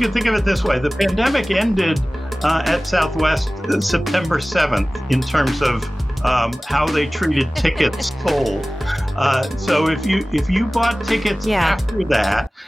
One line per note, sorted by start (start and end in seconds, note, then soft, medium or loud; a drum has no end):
0.00 0.37 G1 loud
0.00 cross-stick medium
0.00 closed hi-hat medium
0.00 tambourine soft
0.21 cross-stick medium
0.21 closed hi-hat medium
0.38 0.90 A#1 medium
0.38 kick loud
0.38 closed hi-hat soft
0.48 cross-stick medium
0.56 kick loud
0.56 closed hi-hat medium
0.66 cross-stick medium
0.66 tambourine soft
0.91 1.43 C2 loud
0.91 cross-stick medium
0.91 closed hi-hat medium
1.01 tambourine medium
1.08 kick medium
1.08 cross-stick medium
1.08 closed hi-hat medium
1.26 snare loud
1.26 closed hi-hat medium
1.36 cross-stick medium
1.44 1.78 C2 loud
1.44 closed hi-hat medium
1.53 cross-stick medium
1.61 closed hi-hat medium
1.79 1.95 G2 medium
1.79 cross-stick medium
1.79 closed hi-hat soft
1.96 2.65 C2 loud
1.96 kick loud
1.96 closed hi-hat medium
2.14 cross-stick medium
2.32 cross-stick medium
2.32 closed hi-hat medium
2.41 tambourine medium
2.49 closed hi-hat medium
2.59 cross-stick medium
2.67 3.18 G1 loud
2.67 snare loud
2.67 closed hi-hat medium
2.77 cross-stick medium
2.85 closed hi-hat medium
2.85 tambourine soft
2.94 3.15 G4 loud
3.02 cross-stick medium
3.02 closed hi-hat medium
3.19 4.23 G2 loud
3.19 kick loud
3.19 cross-stick medium
3.19 closed hi-hat soft
3.37 kick loud
3.37 closed hi-hat medium
3.47 cross-stick medium
3.47 tambourine soft
3.64 cross-stick medium
3.72 closed hi-hat medium
3.82 tambourine medium
3.89 3.96 F4 medium
3.89 kick medium
3.89 cross-stick medium
3.89 closed hi-hat medium
3.99 4.04 F4 medium
4.07 cross-stick medium
4.07 snare loud
4.07 closed hi-hat medium
4.25 4.58 C2 loud
4.25 closed hi-hat medium
4.34 cross-stick medium
4.42 closed hi-hat medium
4.52 cross-stick medium
4.60 4.76 G1 medium
4.60 closed hi-hat soft
4.77 5.46 C2 loud
4.77 kick loud
4.77 cross-stick medium
4.77 closed hi-hat medium
4.95 cross-stick medium
5.12 closed hi-hat medium
5.22 cross-stick medium
5.22 tambourine medium
5.30 closed hi-hat medium
5.40 cross-stick medium
5.48 5.99 G1 loud
5.48 snare loud
5.48 closed hi-hat medium
5.65 cross-stick medium
5.65 closed hi-hat medium
5.65 tambourine soft
5.82 cross-stick medium
5.82 closed hi-hat medium
6.00 6.51 C2 medium
6.00 kick loud
6.00 closed hi-hat soft
6.10 cross-stick soft
6.17 kick loud
6.17 closed hi-hat medium
6.27 cross-stick medium
6.27 tambourine soft
6.53 cross-stick medium
6.53 closed hi-hat medium
6.63 tambourine medium
6.70 7.56 D#2 loud
6.70 kick medium
6.70 cross-stick medium
6.70 closed hi-hat medium
6.88 snare loud
6.88 closed hi-hat medium
6.97 cross-stick medium
7.15 cross-stick medium
7.23 closed hi-hat medium
7.41 cross-stick medium
7.41 closed hi-hat soft
7.58 8.27 C2 medium
7.58 kick loud
7.58 closed hi-hat medium
7.76 cross-stick soft
7.93 cross-stick medium
7.93 closed hi-hat medium
8.03 tambourine medium
8.11 closed hi-hat medium
8.20 cross-stick soft
8.28 8.80 G1 loud
8.28 snare loud
8.28 closed hi-hat medium
8.38 cross-stick medium
8.46 closed hi-hat medium
8.46 tambourine soft
8.56 8.76 G4 medium
8.64 cross-stick medium
8.64 closed hi-hat medium
8.81 9.85 G2 medium
8.81 kick loud
8.81 cross-stick medium
8.81 closed hi-hat soft
8.98 kick loud
8.98 closed hi-hat medium
9.08 cross-stick medium
9.08 tambourine soft
9.26 cross-stick medium
9.34 closed hi-hat medium
9.43 tambourine medium
9.51 kick medium
9.51 cross-stick medium
9.51 closed hi-hat medium
9.61 9.82 G4 loud
9.68 cross-stick medium
9.68 snare loud
9.68 closed hi-hat medium
9.86 10.20 C2 medium
9.86 9.92 D#4 medium
9.86 closed hi-hat medium
9.96 10.01 D#4 medium
9.96 cross-stick medium
10.03 closed hi-hat medium
10.13 cross-stick medium
10.21 10.38 G1 loud
10.21 closed hi-hat soft
10.38 11.07 C2 loud
10.38 kick loud
10.38 cross-stick medium
10.38 closed hi-hat medium
10.56 cross-stick medium
10.74 closed hi-hat medium
10.83 cross-stick medium
10.83 tambourine medium
10.91 closed hi-hat medium
11.01 cross-stick medium
11.09 11.60 G1 loud
11.09 snare loud
11.09 closed hi-hat medium
11.26 cross-stick medium
11.26 closed hi-hat medium
11.26 tambourine soft
11.44 closed hi-hat medium
11.61 12.13 A#1 loud
11.61 kick loud
11.61 closed hi-hat soft
11.71 cross-stick medium
11.79 kick loud
11.79 closed hi-hat medium
11.89 cross-stick medium
11.89 tambourine soft
12.14 12.47 C2 loud
12.14 cross-stick medium
12.14 closed hi-hat medium
12.24 tambourine medium
12.31 kick medium
12.31 cross-stick medium
12.31 closed hi-hat medium